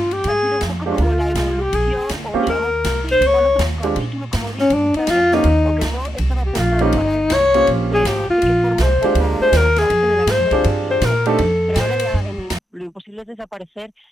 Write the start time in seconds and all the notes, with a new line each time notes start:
Already playing: G2 F4
0.11 G4, ride
0.24 G#2, ride
0.28 G#4
0.61 F2, snare, hi-hat pedal, ride
0.86 G#3 C4 D4 F4 G4
0.98 D2 F4, ride
1.35 C2, snare, hi-hat pedal, ride
1.61 G4
1.73 A#1 G#4, ride
1.96 muted upright bass stroke
2.09 D2, snare, hi-hat pedal, ride
2.34 A#3 C4 C#4 F4 G4, muted upright bass stroke
2.47 D#2 A#4, ride
2.84 C2, snare, hi-hat pedal, ride
3.09 C5, ride
3.20 C#2, ride
3.26 C#5
3.58 D#2, snare, hi-hat pedal, ride
3.83 G#3 C4 D4 F4 G4, ride
3.96 A#2, ride
4.33 G#2, snare, hi-hat pedal, ride
4.46 snare
4.58 C#4, snare
4.70 G2 D4, ride
4.94 D#4, muted upright bass stroke, ride
5.07 F2 F4, snare, hi-hat pedal, ride
5.31 A#3 C4 C#4 D#4 F4 G4, snare
5.44 D#2, ride
5.81 C#2, snare, hi-hat pedal, ride
6.05 ride
6.18 C2, ride
6.46 G4
6.55 A#1 F4, snare, hi-hat pedal, ride
6.79 A#3 C4 C#4 D#4 F4 G4, ride
6.92 G1, ride
7.30 C2 C#5, snare, hi-hat pedal, ride
7.54 A#3 C4 C#4 F4 G4, ride
7.67 A#1, ride
7.94 G#4
8.04 G#1 G4, snare, hi-hat pedal, ride
8.30 F4, muted upright bass stroke
8.42 A#1, ride
8.78 C2, snare, hi-hat pedal, ride
8.82 C5
9.02 G#3 C4 D4 F4 G4, muted upright bass stroke, ride
9.15 D2, ride
9.40 C5, muted upright bass stroke
9.52 D#2, snare, hi-hat pedal, ride
9.57 A#4
9.76 G#4, snare, ride
9.90 F2, ride
10.26 G#2, snare, hi-hat pedal, ride
10.31 C5
10.39 F2
10.51 D2 C4 D4 F4 G4 G#4, kick, ride
10.64 G2, ride
10.91 C5
11.01 A#2 A#4, snare, hi-hat pedal, ride
11.26 A3 C4 D4 D#4 G4 A4, ride
11.38 F2, ride
11.76 A2, snare, hi-hat pedal, ride
11.80 C5
11.99 ride
12.14 G2
12.38 muted upright bass stroke
12.50 F2, snare, hi-hat pedal, ride